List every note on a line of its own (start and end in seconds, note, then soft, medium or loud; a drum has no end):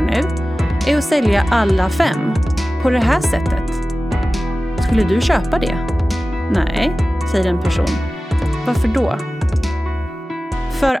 0.00 0.56 D2 loud
0.00 10.48 E3 medium
0.00 2.81 B3 medium
0.00 3.42 D4 medium
0.00 0.59 E4 loud
0.00 3.42 F#4 medium
0.15 0.81 F#4 medium
0.15 closed hi-hat medium
0.22 closed hi-hat medium
0.30 closed hi-hat soft
0.37 closed hi-hat medium
0.59 1.01 D2 loud
0.59 0.78 F#2 loud
0.59 0.78 A2 loud
0.59 0.78 E3 loud
0.59 1.25 E4 medium
0.59 kick loud
0.59 closed hi-hat medium
0.70 kick medium
0.81 1.47 F#4 medium
0.81 snare loud
0.81 closed hi-hat medium
1.25 1.68 D2 loud
1.25 2.57 E4 medium
1.25 kick loud
1.25 closed hi-hat medium
1.33 kick loud
1.33 closed hi-hat medium
1.40 closed hi-hat medium
1.47 2.13 F#4 medium
1.47 closed hi-hat medium
1.69 2.04 D2 loud
1.69 kick loud
1.69 closed hi-hat medium
1.91 closed hi-hat medium
2.02 2.34 D3 loud
2.13 2.79 F#4 medium
2.13 closed hi-hat medium
2.35 2.99 D2 loud
2.35 kick loud
2.35 cross-stick medium
2.35 closed hi-hat medium
2.43 kick medium
2.43 closed hi-hat medium
2.50 closed hi-hat medium
2.57 3.23 E4 medium
2.57 snare loud
2.57 closed hi-hat medium
2.80 5.23 F#4 medium
3.02 3.23 D3 loud
3.02 kick loud
3.02 closed hi-hat soft
3.13 closed hi-hat medium
3.24 3.45 D2 loud
3.24 3.67 E4 loud
3.24 kick medium
3.24 cross-stick loud
3.24 closed hi-hat medium
3.46 4.09 E1 loud
3.46 4.11 B3 medium
3.46 6.95 B3 medium
3.46 6.95 G4 loud
3.46 kick loud
3.46 closed hi-hat medium
3.68 4.34 E4 medium
3.68 closed hi-hat medium
3.75 closed hi-hat medium
3.83 closed hi-hat soft
3.90 closed hi-hat medium
4.12 4.76 E1 loud
4.12 4.31 G2 loud
4.12 4.31 B2 loud
4.12 4.31 E3 loud
4.12 4.78 B3 medium
4.12 kick loud
4.12 closed hi-hat medium
4.23 kick medium
4.34 5.00 E4 medium
4.34 snare loud
4.34 closed hi-hat medium
4.78 5.02 E1 loud
4.78 6.10 B3 loud
4.78 kick loud
4.78 closed hi-hat medium
4.85 kick loud
4.85 closed hi-hat medium
4.93 closed hi-hat medium
5.00 5.21 E2 loud
5.00 5.66 E4 medium
5.00 closed hi-hat medium
5.22 5.86 E1 loud
5.22 kick loud
5.22 closed hi-hat medium
5.44 closed hi-hat medium
5.66 6.32 E4 medium
5.66 closed hi-hat medium
5.88 6.23 E2 loud
5.88 kick loud
5.88 closed hi-hat medium
6.00 kick medium
6.10 6.76 B3 medium
6.10 snare loud
6.10 closed hi-hat medium
6.21 6.40 G1 loud
6.32 6.98 E4 medium
6.38 6.54 E2 loud
6.55 6.97 E1 loud
6.55 kick loud
6.55 closed hi-hat medium
6.77 9.87 B3 medium
6.77 cross-stick loud
6.77 closed hi-hat medium
6.99 7.62 D2 loud
6.99 10.48 D4 medium
6.99 7.65 E4 loud
6.99 10.48 F#4 medium
6.99 kick loud
6.99 closed hi-hat medium
7.21 7.87 F#4 medium
7.21 closed hi-hat medium
7.28 closed hi-hat medium
7.36 closed hi-hat soft
7.43 closed hi-hat medium
7.65 7.76 D2 loud
7.65 7.84 F#2 loud
7.65 7.84 A2 loud
7.65 7.84 E3 loud
7.65 8.31 E4 medium
7.65 kick loud
7.65 closed hi-hat medium
7.76 8.08 D2 loud
7.76 kick medium
7.87 8.53 F#4 medium
7.87 snare loud
7.87 closed hi-hat medium
8.31 8.41 D2 loud
8.31 9.63 E4 medium
8.31 kick loud
8.31 closed hi-hat medium
8.38 8.74 D3 loud
8.38 kick loud
8.38 closed hi-hat medium
8.46 closed hi-hat medium
8.53 9.19 F#4 medium
8.53 closed hi-hat medium
8.75 9.10 D2 loud
8.75 kick loud
8.75 closed hi-hat medium
8.97 closed hi-hat medium
9.08 9.40 D3 loud
9.19 9.85 F#4 medium
9.19 closed hi-hat medium
9.41 9.52 D2 loud
9.41 kick loud
9.41 cross-stick medium
9.41 closed hi-hat medium
9.49 10.05 D2 loud
9.49 kick medium
9.49 closed hi-hat medium
9.56 closed hi-hat medium
9.63 10.29 E4 medium
9.63 snare loud
9.63 closed hi-hat medium
9.86 10.90 F#4 medium
10.30 10.73 E4 loud
10.52 10.90 E1 loud
10.52 10.90 B3 medium
10.52 closed hi-hat medium
10.52 downlifter medium
10.74 10.90 E4 medium